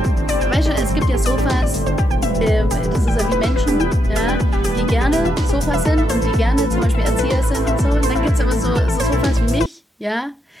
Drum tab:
HH |--o---o---o---o-|--o---o---o---o-|--o---o---o---o-|--o---o---o---o-|
SH |xxxxx-xxx-xxx-xx|xxxxx-xxx-xxx-xx|xxxxxxxxxxxxxxxx|xxxxx-xxx-xxx-xx|
SD |------------o---|------------o---|------------o---|------------o---|
T2 |o-----o-----o---|--o-----o-----o-|----o-----o-----|----o-----o-----|
BD |o---o---o---o---|o---o---o---o---|o---o---o---o---|o---o---o---o---|

HH |--o---o---o---o-|
SH |xxxxx-xxx-xxx-xx|
SD |------------o---|
T2 |o-----o-----o---|
BD |o---o---o---o---|